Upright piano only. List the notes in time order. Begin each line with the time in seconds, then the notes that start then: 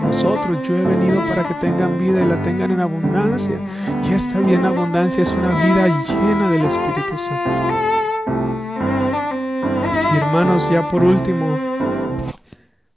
0.03 A1 A2 D3 F3 A3 F4
0.84 A1 A2 D3 F3 A3 F4
1.12 A1 A2 D3 F3 A3 F4
1.66 A1 A2 D3 F3 A3 F4
2.01 E2
2.08 F2
2.14 F#2
2.20 G1 G2 D3 G3 B3 G4
3.03 D2 D3 G3 B3 G4
3.30 G1 G2 D3 G3 B3 G4
3.87 D2 D3 G3 B3 G4
4.43 A1 A2 E3 A3 C4 G4
5.26 E1 E2 E3 A3 C4 G4
5.54 A1 A2 E3 A3 C4 G4
6.08 E1 E2 E3 A3 C4 G4
6.64 F2 F3 A3 C4 G4
7.45 C2 C3 F3 A3 C4 G4
7.72 F2 F3 A3 C4 G4
8.26 C2 C3 F3 A3 C4 G4
8.80 G1 G2 E3 G3 C4 G4
9.62 G1 G2 E3 G3 C4 G4
9.89 G1 G2 F3 B3 D4
10.43 D2 D3 F3 B3 D4 G4
10.97 C2 C3 E3 A3 C4 G4
11.80 G1 G2 E3 A3 C4 G4
12.08 C2 C3 E3 A3 C4 G4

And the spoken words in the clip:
nosotros. Yo he venido para que tengan vida y la tengan en abundancia. Y esta vida en abundancia es una vida llena del Espíritu Santo. Hermanos, ya por último,